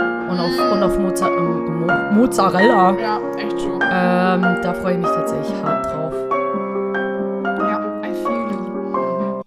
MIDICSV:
0, 0, Header, 1, 2, 480
1, 0, Start_track
1, 0, Tempo, 644468
1, 1424, Time_signature, 3, 2, 24, 8
1, 1425, Tempo, 688863
1, 1905, Tempo, 616016
1, 3825, Tempo, 637620
1, 5745, Tempo, 655022
1, 6225, Tempo, 699301
1, 7018, End_track
2, 0, Start_track
2, 0, Title_t, "Grand piano"
2, 0, Program_c, 0, 0
2, 0, Note_on_c, 0, 46, 65
2, 0, Note_on_c, 0, 77, 73
2, 0, Note_on_c, 0, 89, 104
2, 130, Control_c, 0, 64, 127
2, 140, Note_on_c, 0, 53, 48
2, 295, Note_on_c, 0, 65, 50
2, 396, Note_off_c, 0, 53, 0
2, 424, Note_off_c, 0, 77, 0
2, 434, Note_on_c, 0, 87, 92
2, 440, Note_on_c, 0, 75, 68
2, 448, Note_off_c, 0, 89, 0
2, 449, Note_on_c, 0, 61, 53
2, 551, Note_off_c, 0, 65, 0
2, 603, Note_on_c, 0, 65, 47
2, 707, Note_off_c, 0, 61, 0
2, 771, Note_on_c, 0, 61, 51
2, 865, Note_off_c, 0, 65, 0
2, 896, Note_off_c, 0, 75, 0
2, 909, Note_on_c, 0, 85, 91
2, 919, Note_on_c, 0, 73, 69
2, 923, Note_off_c, 0, 87, 0
2, 929, Note_on_c, 0, 53, 49
2, 1031, Note_off_c, 0, 61, 0
2, 1087, Note_on_c, 0, 58, 52
2, 1191, Note_off_c, 0, 53, 0
2, 1258, Note_on_c, 0, 53, 52
2, 1352, Note_off_c, 0, 58, 0
2, 1374, Note_off_c, 0, 46, 0
2, 1385, Note_off_c, 0, 73, 0
2, 1405, Note_on_c, 0, 89, 99
2, 1410, Note_off_c, 0, 85, 0
2, 1415, Note_on_c, 0, 77, 79
2, 1419, Note_on_c, 0, 37, 62
2, 1423, Note_off_c, 0, 53, 0
2, 1435, Control_c, 0, 64, 0
2, 1546, Control_c, 0, 64, 127
2, 1589, Note_on_c, 0, 53, 52
2, 1758, Note_on_c, 0, 70, 49
2, 1846, Note_off_c, 0, 53, 0
2, 1872, Note_off_c, 0, 77, 0
2, 1895, Note_on_c, 0, 94, 93
2, 1896, Note_off_c, 0, 89, 0
2, 1907, Note_on_c, 0, 82, 74
2, 1914, Note_on_c, 0, 65, 58
2, 2012, Note_off_c, 0, 70, 0
2, 2081, Note_on_c, 0, 73, 49
2, 2174, Note_off_c, 0, 65, 0
2, 2229, Note_on_c, 0, 70, 54
2, 2334, Note_off_c, 0, 73, 0
2, 2363, Note_off_c, 0, 82, 0
2, 2388, Note_off_c, 0, 94, 0
2, 2393, Note_on_c, 0, 61, 53
2, 2487, Note_off_c, 0, 70, 0
2, 2552, Note_on_c, 0, 53, 54
2, 2648, Note_off_c, 0, 61, 0
2, 2711, Note_on_c, 0, 49, 50
2, 2806, Note_off_c, 0, 53, 0
2, 2835, Note_off_c, 0, 37, 0
2, 2847, Note_on_c, 0, 91, 106
2, 2858, Note_on_c, 0, 79, 85
2, 2862, Note_on_c, 0, 46, 65
2, 2869, Note_off_c, 0, 49, 0
2, 2881, Control_c, 0, 64, 0
2, 2987, Control_c, 0, 64, 127
2, 3020, Note_on_c, 0, 58, 47
2, 3185, Note_on_c, 0, 67, 49
2, 3277, Note_off_c, 0, 58, 0
2, 3307, Note_off_c, 0, 79, 0
2, 3329, Note_on_c, 0, 89, 97
2, 3333, Note_off_c, 0, 91, 0
2, 3337, Note_on_c, 0, 77, 76
2, 3343, Note_on_c, 0, 70, 53
2, 3439, Note_off_c, 0, 67, 0
2, 3503, Note_on_c, 0, 73, 51
2, 3598, Note_off_c, 0, 70, 0
2, 3669, Note_on_c, 0, 67, 53
2, 3759, Note_off_c, 0, 73, 0
2, 3789, Note_off_c, 0, 77, 0
2, 3803, Note_on_c, 0, 87, 92
2, 3811, Note_on_c, 0, 75, 68
2, 3816, Note_off_c, 0, 89, 0
2, 3821, Note_on_c, 0, 61, 50
2, 3921, Note_off_c, 0, 67, 0
2, 3976, Note_on_c, 0, 58, 47
2, 4075, Note_off_c, 0, 61, 0
2, 4134, Note_on_c, 0, 55, 49
2, 4233, Note_off_c, 0, 58, 0
2, 4263, Note_off_c, 0, 75, 0
2, 4265, Note_off_c, 0, 46, 0
2, 4274, Note_on_c, 0, 88, 97
2, 4280, Note_on_c, 0, 76, 73
2, 4288, Note_on_c, 0, 48, 60
2, 4289, Note_off_c, 0, 87, 0
2, 4296, Note_off_c, 0, 55, 0
2, 4311, Control_c, 0, 64, 0
2, 4437, Control_c, 0, 64, 127
2, 4461, Note_on_c, 0, 60, 45
2, 4618, Note_on_c, 0, 67, 47
2, 4718, Note_off_c, 0, 60, 0
2, 4743, Note_off_c, 0, 76, 0
2, 4762, Note_on_c, 0, 85, 95
2, 4769, Note_off_c, 0, 88, 0
2, 4772, Note_on_c, 0, 73, 75
2, 4780, Note_on_c, 0, 60, 50
2, 4877, Note_off_c, 0, 67, 0
2, 4932, Note_on_c, 0, 55, 46
2, 5037, Note_off_c, 0, 60, 0
2, 5092, Note_on_c, 0, 67, 46
2, 5192, Note_off_c, 0, 55, 0
2, 5226, Note_off_c, 0, 73, 0
2, 5239, Note_on_c, 0, 91, 74
2, 5244, Note_on_c, 0, 79, 58
2, 5251, Note_off_c, 0, 85, 0
2, 5254, Note_on_c, 0, 60, 45
2, 5353, Note_off_c, 0, 67, 0
2, 5422, Note_on_c, 0, 55, 44
2, 5515, Note_off_c, 0, 60, 0
2, 5581, Note_on_c, 0, 60, 42
2, 5589, Note_off_c, 0, 79, 0
2, 5612, Note_off_c, 0, 91, 0
2, 5618, Note_on_c, 0, 89, 77
2, 5626, Note_on_c, 0, 77, 62
2, 5679, Note_off_c, 0, 55, 0
2, 5708, Note_off_c, 0, 48, 0
2, 5714, Note_on_c, 0, 44, 57
2, 5732, Note_on_c, 0, 87, 81
2, 5737, Note_off_c, 0, 77, 0
2, 5740, Note_on_c, 0, 75, 65
2, 5741, Note_off_c, 0, 89, 0
2, 5743, Note_off_c, 0, 60, 0
2, 5758, Control_c, 0, 64, 0
2, 5871, Control_c, 0, 64, 127
2, 5909, Note_on_c, 0, 56, 38
2, 6059, Note_on_c, 0, 60, 36
2, 6066, Note_on_c, 0, 65, 38
2, 6162, Note_off_c, 0, 56, 0
2, 6193, Note_off_c, 0, 75, 0
2, 6195, Note_off_c, 0, 44, 0
2, 6207, Note_off_c, 0, 60, 0
2, 6211, Note_off_c, 0, 65, 0
2, 6211, Note_on_c, 0, 85, 76
2, 6219, Note_off_c, 0, 87, 0
2, 6220, Note_on_c, 0, 73, 57
2, 6230, Note_on_c, 0, 46, 53
2, 6236, Control_c, 0, 64, 0
2, 6354, Control_c, 0, 64, 127
2, 6381, Note_on_c, 0, 55, 37
2, 6546, Note_on_c, 0, 61, 36
2, 6552, Note_on_c, 0, 67, 38
2, 6636, Note_off_c, 0, 55, 0
2, 6671, Note_off_c, 0, 73, 0
2, 6686, Note_on_c, 0, 84, 67
2, 6687, Note_off_c, 0, 61, 0
2, 6689, Note_off_c, 0, 46, 0
2, 6690, Note_off_c, 0, 67, 0
2, 6694, Note_off_c, 0, 85, 0
2, 6695, Note_on_c, 0, 72, 51
2, 6701, Note_on_c, 0, 48, 47
2, 6714, Control_c, 0, 64, 0
2, 6843, Control_c, 0, 64, 127
2, 6862, Note_on_c, 0, 55, 36
2, 7018, Note_off_c, 0, 48, 0
2, 7018, Note_off_c, 0, 55, 0
2, 7018, Note_off_c, 0, 72, 0
2, 7018, Note_off_c, 0, 84, 0
2, 7018, End_track
0, 0, End_of_file